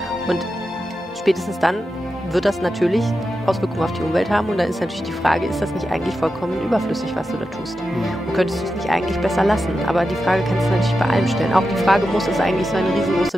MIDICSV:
0, 0, Header, 1, 6, 480
1, 0, Start_track
1, 0, Tempo, 545951
1, 1655, Tempo, 523104
1, 1656, Time_signature, 4, 2, 24, 8
1, 3095, Tempo, 509338
1, 6935, Tempo, 500000
1, 10775, Tempo, 514139
1, 12423, End_track
2, 0, Start_track
2, 0, Title_t, "Violin section"
2, 0, Program_c, 0, 48
2, 0, Note_on_c, 0, 82, 74
2, 205, Note_off_c, 0, 82, 0
2, 205, Note_on_c, 0, 81, 56
2, 1171, Note_off_c, 0, 81, 0
2, 1654, Note_on_c, 0, 60, 57
2, 2103, Note_off_c, 0, 60, 0
2, 2136, Note_on_c, 0, 65, 51
2, 2373, Note_on_c, 0, 57, 51
2, 2377, Note_off_c, 0, 65, 0
2, 2613, Note_on_c, 0, 58, 58
2, 2616, Note_off_c, 0, 57, 0
2, 2855, Note_off_c, 0, 58, 0
2, 2859, Note_on_c, 0, 57, 52
2, 3096, Note_off_c, 0, 57, 0
2, 3107, Note_on_c, 0, 55, 50
2, 3182, Note_off_c, 0, 55, 0
2, 3336, Note_on_c, 0, 65, 56
2, 3807, Note_off_c, 0, 65, 0
2, 3812, Note_on_c, 0, 64, 54
2, 3888, Note_off_c, 0, 64, 0
2, 4055, Note_on_c, 0, 65, 52
2, 4131, Note_off_c, 0, 65, 0
2, 4298, Note_on_c, 0, 55, 55
2, 4534, Note_on_c, 0, 64, 60
2, 4536, Note_off_c, 0, 55, 0
2, 5015, Note_on_c, 0, 62, 55
2, 5021, Note_off_c, 0, 64, 0
2, 5260, Note_off_c, 0, 62, 0
2, 5272, Note_on_c, 0, 60, 50
2, 5506, Note_off_c, 0, 60, 0
2, 5507, Note_on_c, 0, 77, 46
2, 5582, Note_off_c, 0, 77, 0
2, 5741, Note_on_c, 0, 77, 45
2, 5816, Note_off_c, 0, 77, 0
2, 5980, Note_on_c, 0, 77, 42
2, 6055, Note_off_c, 0, 77, 0
2, 6219, Note_on_c, 0, 77, 40
2, 6295, Note_off_c, 0, 77, 0
2, 6465, Note_on_c, 0, 77, 50
2, 6540, Note_off_c, 0, 77, 0
2, 6704, Note_on_c, 0, 77, 43
2, 6779, Note_off_c, 0, 77, 0
2, 6944, Note_on_c, 0, 77, 46
2, 7020, Note_off_c, 0, 77, 0
2, 7182, Note_on_c, 0, 77, 48
2, 7259, Note_off_c, 0, 77, 0
2, 7426, Note_on_c, 0, 77, 53
2, 7502, Note_off_c, 0, 77, 0
2, 7672, Note_on_c, 0, 77, 48
2, 7749, Note_off_c, 0, 77, 0
2, 7896, Note_on_c, 0, 77, 44
2, 7973, Note_off_c, 0, 77, 0
2, 8130, Note_on_c, 0, 77, 46
2, 8207, Note_off_c, 0, 77, 0
2, 8372, Note_on_c, 0, 77, 59
2, 8449, Note_off_c, 0, 77, 0
2, 8610, Note_on_c, 0, 77, 52
2, 8687, Note_off_c, 0, 77, 0
2, 8850, Note_on_c, 0, 77, 54
2, 8927, Note_off_c, 0, 77, 0
2, 9085, Note_on_c, 0, 77, 51
2, 9162, Note_off_c, 0, 77, 0
2, 9329, Note_on_c, 0, 77, 62
2, 9780, Note_off_c, 0, 77, 0
2, 9804, Note_on_c, 0, 77, 61
2, 10283, Note_off_c, 0, 77, 0
2, 10291, Note_on_c, 0, 79, 65
2, 10762, Note_off_c, 0, 79, 0
2, 10774, Note_on_c, 0, 79, 62
2, 10848, Note_off_c, 0, 79, 0
2, 11024, Note_on_c, 0, 77, 64
2, 11255, Note_off_c, 0, 77, 0
2, 11255, Note_on_c, 0, 76, 67
2, 11724, Note_off_c, 0, 76, 0
2, 11735, Note_on_c, 0, 76, 64
2, 12206, Note_off_c, 0, 76, 0
2, 12209, Note_on_c, 0, 77, 69
2, 12423, Note_off_c, 0, 77, 0
2, 12423, End_track
3, 0, Start_track
3, 0, Title_t, "Violin section"
3, 0, Program_c, 1, 48
3, 0, Note_on_c, 1, 65, 39
3, 0, Note_on_c, 1, 72, 41
3, 446, Note_off_c, 1, 72, 0
3, 448, Note_off_c, 1, 65, 0
3, 456, Note_on_c, 1, 72, 36
3, 459, Note_on_c, 1, 65, 36
3, 928, Note_off_c, 1, 72, 0
3, 930, Note_off_c, 1, 65, 0
3, 940, Note_on_c, 1, 65, 39
3, 940, Note_on_c, 1, 72, 35
3, 1406, Note_off_c, 1, 72, 0
3, 1408, Note_off_c, 1, 65, 0
3, 1417, Note_on_c, 1, 65, 38
3, 1417, Note_on_c, 1, 72, 39
3, 1650, Note_off_c, 1, 72, 0
3, 1651, Note_off_c, 1, 65, 0
3, 1664, Note_on_c, 1, 60, 55
3, 2108, Note_off_c, 1, 60, 0
3, 2142, Note_on_c, 1, 65, 53
3, 2375, Note_off_c, 1, 65, 0
3, 2384, Note_on_c, 1, 57, 50
3, 2617, Note_on_c, 1, 58, 57
3, 2621, Note_off_c, 1, 57, 0
3, 2690, Note_off_c, 1, 58, 0
3, 2863, Note_on_c, 1, 57, 57
3, 3093, Note_off_c, 1, 57, 0
3, 3100, Note_on_c, 1, 55, 53
3, 3175, Note_off_c, 1, 55, 0
3, 3348, Note_on_c, 1, 65, 56
3, 3813, Note_off_c, 1, 65, 0
3, 3832, Note_on_c, 1, 64, 51
3, 3907, Note_off_c, 1, 64, 0
3, 4067, Note_on_c, 1, 65, 53
3, 4142, Note_off_c, 1, 65, 0
3, 4315, Note_on_c, 1, 55, 53
3, 4390, Note_off_c, 1, 55, 0
3, 4546, Note_on_c, 1, 64, 55
3, 5017, Note_off_c, 1, 64, 0
3, 5029, Note_on_c, 1, 62, 53
3, 5267, Note_off_c, 1, 62, 0
3, 5268, Note_on_c, 1, 60, 52
3, 5504, Note_off_c, 1, 60, 0
3, 5507, Note_on_c, 1, 69, 48
3, 5507, Note_on_c, 1, 72, 48
3, 5582, Note_off_c, 1, 72, 0
3, 5583, Note_off_c, 1, 69, 0
3, 5735, Note_on_c, 1, 69, 45
3, 5740, Note_on_c, 1, 72, 45
3, 5811, Note_off_c, 1, 69, 0
3, 5816, Note_off_c, 1, 72, 0
3, 5979, Note_on_c, 1, 69, 44
3, 5979, Note_on_c, 1, 72, 48
3, 6054, Note_off_c, 1, 72, 0
3, 6055, Note_off_c, 1, 69, 0
3, 6220, Note_on_c, 1, 69, 41
3, 6223, Note_on_c, 1, 72, 41
3, 6295, Note_off_c, 1, 69, 0
3, 6298, Note_off_c, 1, 72, 0
3, 6454, Note_on_c, 1, 69, 47
3, 6460, Note_on_c, 1, 72, 46
3, 6529, Note_off_c, 1, 69, 0
3, 6535, Note_off_c, 1, 72, 0
3, 6688, Note_on_c, 1, 72, 44
3, 6689, Note_on_c, 1, 69, 42
3, 6763, Note_off_c, 1, 72, 0
3, 6765, Note_off_c, 1, 69, 0
3, 6932, Note_on_c, 1, 72, 45
3, 6933, Note_on_c, 1, 69, 47
3, 7009, Note_off_c, 1, 69, 0
3, 7009, Note_off_c, 1, 72, 0
3, 7171, Note_on_c, 1, 69, 48
3, 7172, Note_on_c, 1, 72, 45
3, 7247, Note_off_c, 1, 69, 0
3, 7249, Note_off_c, 1, 72, 0
3, 7415, Note_on_c, 1, 69, 54
3, 7415, Note_on_c, 1, 74, 52
3, 7492, Note_off_c, 1, 69, 0
3, 7492, Note_off_c, 1, 74, 0
3, 7659, Note_on_c, 1, 69, 50
3, 7659, Note_on_c, 1, 74, 49
3, 7736, Note_off_c, 1, 69, 0
3, 7736, Note_off_c, 1, 74, 0
3, 7897, Note_on_c, 1, 74, 46
3, 7899, Note_on_c, 1, 69, 49
3, 7974, Note_off_c, 1, 74, 0
3, 7976, Note_off_c, 1, 69, 0
3, 8135, Note_on_c, 1, 74, 45
3, 8137, Note_on_c, 1, 69, 46
3, 8212, Note_off_c, 1, 74, 0
3, 8214, Note_off_c, 1, 69, 0
3, 8376, Note_on_c, 1, 69, 55
3, 8377, Note_on_c, 1, 74, 56
3, 8453, Note_off_c, 1, 69, 0
3, 8454, Note_off_c, 1, 74, 0
3, 8617, Note_on_c, 1, 69, 50
3, 8620, Note_on_c, 1, 74, 47
3, 8694, Note_off_c, 1, 69, 0
3, 8696, Note_off_c, 1, 74, 0
3, 8860, Note_on_c, 1, 69, 52
3, 8860, Note_on_c, 1, 74, 52
3, 8937, Note_off_c, 1, 69, 0
3, 8937, Note_off_c, 1, 74, 0
3, 9100, Note_on_c, 1, 69, 53
3, 9102, Note_on_c, 1, 74, 52
3, 9177, Note_off_c, 1, 69, 0
3, 9178, Note_off_c, 1, 74, 0
3, 9337, Note_on_c, 1, 70, 58
3, 9338, Note_on_c, 1, 74, 66
3, 9784, Note_off_c, 1, 70, 0
3, 9785, Note_off_c, 1, 74, 0
3, 9818, Note_on_c, 1, 70, 60
3, 9819, Note_on_c, 1, 74, 64
3, 10282, Note_off_c, 1, 70, 0
3, 10282, Note_off_c, 1, 74, 0
3, 10293, Note_on_c, 1, 70, 64
3, 10294, Note_on_c, 1, 74, 64
3, 10765, Note_off_c, 1, 70, 0
3, 10765, Note_off_c, 1, 74, 0
3, 10776, Note_on_c, 1, 74, 60
3, 10778, Note_on_c, 1, 70, 67
3, 11245, Note_off_c, 1, 74, 0
3, 11246, Note_off_c, 1, 70, 0
3, 11260, Note_on_c, 1, 73, 61
3, 11261, Note_on_c, 1, 69, 69
3, 11724, Note_off_c, 1, 69, 0
3, 11729, Note_off_c, 1, 73, 0
3, 11735, Note_on_c, 1, 69, 59
3, 11739, Note_on_c, 1, 73, 63
3, 12206, Note_off_c, 1, 69, 0
3, 12208, Note_off_c, 1, 73, 0
3, 12216, Note_on_c, 1, 69, 66
3, 12218, Note_on_c, 1, 74, 64
3, 12423, Note_off_c, 1, 69, 0
3, 12423, Note_off_c, 1, 74, 0
3, 12423, End_track
4, 0, Start_track
4, 0, Title_t, "Viola section"
4, 0, Program_c, 2, 48
4, 0, Note_on_c, 2, 57, 39
4, 0, Note_on_c, 2, 60, 38
4, 160, Note_off_c, 2, 60, 0
4, 161, Note_off_c, 2, 57, 0
4, 209, Note_on_c, 2, 57, 53
4, 900, Note_off_c, 2, 57, 0
4, 930, Note_on_c, 2, 58, 43
4, 1000, Note_off_c, 2, 58, 0
4, 1175, Note_on_c, 2, 60, 45
4, 1645, Note_off_c, 2, 60, 0
4, 2622, Note_on_c, 2, 62, 49
4, 3064, Note_off_c, 2, 62, 0
4, 3097, Note_on_c, 2, 60, 42
4, 3576, Note_off_c, 2, 60, 0
4, 3580, Note_on_c, 2, 58, 47
4, 3814, Note_off_c, 2, 58, 0
4, 3822, Note_on_c, 2, 57, 43
4, 4058, Note_on_c, 2, 58, 46
4, 4062, Note_off_c, 2, 57, 0
4, 4533, Note_off_c, 2, 58, 0
4, 4547, Note_on_c, 2, 60, 47
4, 4786, Note_off_c, 2, 60, 0
4, 4786, Note_on_c, 2, 62, 49
4, 5489, Note_off_c, 2, 62, 0
4, 5504, Note_on_c, 2, 60, 57
4, 6937, Note_off_c, 2, 60, 0
4, 6942, Note_on_c, 2, 64, 62
4, 7414, Note_on_c, 2, 65, 54
4, 7417, Note_off_c, 2, 64, 0
4, 7654, Note_off_c, 2, 65, 0
4, 7657, Note_on_c, 2, 67, 63
4, 8354, Note_off_c, 2, 67, 0
4, 8370, Note_on_c, 2, 65, 64
4, 8604, Note_off_c, 2, 65, 0
4, 8611, Note_on_c, 2, 62, 61
4, 8845, Note_off_c, 2, 62, 0
4, 8850, Note_on_c, 2, 57, 65
4, 9318, Note_off_c, 2, 57, 0
4, 9333, Note_on_c, 2, 58, 65
4, 9571, Note_off_c, 2, 58, 0
4, 9573, Note_on_c, 2, 62, 76
4, 10300, Note_off_c, 2, 62, 0
4, 10307, Note_on_c, 2, 60, 65
4, 10781, Note_off_c, 2, 60, 0
4, 10783, Note_on_c, 2, 58, 67
4, 11249, Note_off_c, 2, 58, 0
4, 11256, Note_on_c, 2, 64, 65
4, 11331, Note_off_c, 2, 64, 0
4, 11502, Note_on_c, 2, 62, 73
4, 11735, Note_off_c, 2, 62, 0
4, 11740, Note_on_c, 2, 64, 72
4, 12209, Note_off_c, 2, 64, 0
4, 12223, Note_on_c, 2, 65, 76
4, 12423, Note_off_c, 2, 65, 0
4, 12423, End_track
5, 0, Start_track
5, 0, Title_t, "Cello section"
5, 0, Program_c, 3, 48
5, 0, Note_on_c, 3, 41, 52
5, 133, Note_off_c, 3, 41, 0
5, 212, Note_on_c, 3, 41, 55
5, 617, Note_off_c, 3, 41, 0
5, 694, Note_on_c, 3, 41, 54
5, 1096, Note_off_c, 3, 41, 0
5, 1176, Note_on_c, 3, 41, 53
5, 1578, Note_off_c, 3, 41, 0
5, 1653, Note_on_c, 3, 48, 57
5, 2102, Note_off_c, 3, 48, 0
5, 2139, Note_on_c, 3, 53, 60
5, 2213, Note_off_c, 3, 53, 0
5, 2376, Note_on_c, 3, 57, 58
5, 2612, Note_off_c, 3, 57, 0
5, 2619, Note_on_c, 3, 58, 65
5, 2858, Note_off_c, 3, 58, 0
5, 2863, Note_on_c, 3, 57, 58
5, 3093, Note_off_c, 3, 57, 0
5, 3099, Note_on_c, 3, 55, 56
5, 3338, Note_off_c, 3, 55, 0
5, 3339, Note_on_c, 3, 53, 61
5, 3808, Note_off_c, 3, 53, 0
5, 3817, Note_on_c, 3, 52, 56
5, 3893, Note_off_c, 3, 52, 0
5, 4058, Note_on_c, 3, 53, 68
5, 4134, Note_off_c, 3, 53, 0
5, 4301, Note_on_c, 3, 55, 57
5, 4537, Note_off_c, 3, 55, 0
5, 4543, Note_on_c, 3, 52, 65
5, 5015, Note_off_c, 3, 52, 0
5, 5024, Note_on_c, 3, 50, 59
5, 5259, Note_off_c, 3, 50, 0
5, 5263, Note_on_c, 3, 48, 60
5, 5489, Note_off_c, 3, 48, 0
5, 5500, Note_on_c, 3, 48, 61
5, 5968, Note_off_c, 3, 48, 0
5, 5977, Note_on_c, 3, 53, 71
5, 6213, Note_off_c, 3, 53, 0
5, 6217, Note_on_c, 3, 57, 62
5, 6452, Note_off_c, 3, 57, 0
5, 6453, Note_on_c, 3, 58, 70
5, 6529, Note_off_c, 3, 58, 0
5, 6695, Note_on_c, 3, 57, 67
5, 6770, Note_off_c, 3, 57, 0
5, 6932, Note_on_c, 3, 55, 70
5, 7008, Note_off_c, 3, 55, 0
5, 7167, Note_on_c, 3, 53, 75
5, 7640, Note_off_c, 3, 53, 0
5, 7648, Note_on_c, 3, 52, 69
5, 7725, Note_off_c, 3, 52, 0
5, 7891, Note_on_c, 3, 53, 75
5, 8124, Note_off_c, 3, 53, 0
5, 8129, Note_on_c, 3, 55, 73
5, 8362, Note_off_c, 3, 55, 0
5, 8366, Note_on_c, 3, 53, 86
5, 8846, Note_on_c, 3, 52, 78
5, 8847, Note_off_c, 3, 53, 0
5, 9085, Note_on_c, 3, 50, 77
5, 9087, Note_off_c, 3, 52, 0
5, 9314, Note_off_c, 3, 50, 0
5, 9325, Note_on_c, 3, 50, 82
5, 9803, Note_off_c, 3, 50, 0
5, 9810, Note_on_c, 3, 53, 91
5, 10056, Note_off_c, 3, 53, 0
5, 10056, Note_on_c, 3, 57, 80
5, 10297, Note_off_c, 3, 57, 0
5, 10297, Note_on_c, 3, 58, 82
5, 10535, Note_off_c, 3, 58, 0
5, 10538, Note_on_c, 3, 57, 91
5, 10777, Note_off_c, 3, 57, 0
5, 10778, Note_on_c, 3, 55, 93
5, 11012, Note_on_c, 3, 53, 83
5, 11015, Note_off_c, 3, 55, 0
5, 11254, Note_off_c, 3, 53, 0
5, 11254, Note_on_c, 3, 52, 86
5, 11726, Note_off_c, 3, 52, 0
5, 11736, Note_on_c, 3, 57, 92
5, 11976, Note_on_c, 3, 61, 82
5, 11977, Note_off_c, 3, 57, 0
5, 12210, Note_on_c, 3, 62, 97
5, 12216, Note_off_c, 3, 61, 0
5, 12423, Note_off_c, 3, 62, 0
5, 12423, End_track
6, 0, Start_track
6, 0, Title_t, "Double bass section"
6, 0, Program_c, 4, 48
6, 0, Note_on_c, 4, 29, 55
6, 135, Note_off_c, 4, 29, 0
6, 1652, Note_on_c, 4, 36, 57
6, 2101, Note_off_c, 4, 36, 0
6, 2134, Note_on_c, 4, 41, 48
6, 2371, Note_off_c, 4, 41, 0
6, 2375, Note_on_c, 4, 45, 51
6, 2617, Note_off_c, 4, 45, 0
6, 2618, Note_on_c, 4, 46, 55
6, 2857, Note_on_c, 4, 45, 47
6, 2858, Note_off_c, 4, 46, 0
6, 2930, Note_off_c, 4, 45, 0
6, 3090, Note_on_c, 4, 43, 59
6, 3165, Note_off_c, 4, 43, 0
6, 3331, Note_on_c, 4, 41, 49
6, 3804, Note_off_c, 4, 41, 0
6, 3815, Note_on_c, 4, 40, 50
6, 4053, Note_off_c, 4, 40, 0
6, 4054, Note_on_c, 4, 41, 49
6, 4298, Note_on_c, 4, 43, 54
6, 4299, Note_off_c, 4, 41, 0
6, 4536, Note_off_c, 4, 43, 0
6, 4539, Note_on_c, 4, 40, 52
6, 5023, Note_off_c, 4, 40, 0
6, 5024, Note_on_c, 4, 38, 58
6, 5259, Note_off_c, 4, 38, 0
6, 5266, Note_on_c, 4, 36, 53
6, 5499, Note_on_c, 4, 33, 56
6, 5503, Note_off_c, 4, 36, 0
6, 5921, Note_off_c, 4, 33, 0
6, 5977, Note_on_c, 4, 33, 49
6, 6401, Note_off_c, 4, 33, 0
6, 6459, Note_on_c, 4, 33, 56
6, 6880, Note_off_c, 4, 33, 0
6, 6933, Note_on_c, 4, 33, 57
6, 7355, Note_off_c, 4, 33, 0
6, 7414, Note_on_c, 4, 38, 69
6, 7837, Note_off_c, 4, 38, 0
6, 7892, Note_on_c, 4, 38, 58
6, 8310, Note_off_c, 4, 38, 0
6, 8367, Note_on_c, 4, 38, 66
6, 8791, Note_off_c, 4, 38, 0
6, 8850, Note_on_c, 4, 38, 69
6, 9272, Note_off_c, 4, 38, 0
6, 9324, Note_on_c, 4, 34, 72
6, 10257, Note_off_c, 4, 34, 0
6, 10301, Note_on_c, 4, 31, 71
6, 12212, Note_on_c, 4, 29, 72
6, 12218, Note_off_c, 4, 31, 0
6, 12423, Note_off_c, 4, 29, 0
6, 12423, End_track
0, 0, End_of_file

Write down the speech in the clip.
Und spätestens dann wird das natürlich Auswirkungen auf die Umwelt haben und dann ist natürlich die Frage, ist das nicht eigentlich vollkommen überflüssig, was du da tust? Und könntest du es nicht eigentlich besser lassen? Aber die Frage kannst du natürlich bei allem stellen. Auch die Frage, muss es eigentlich so eine riesengroße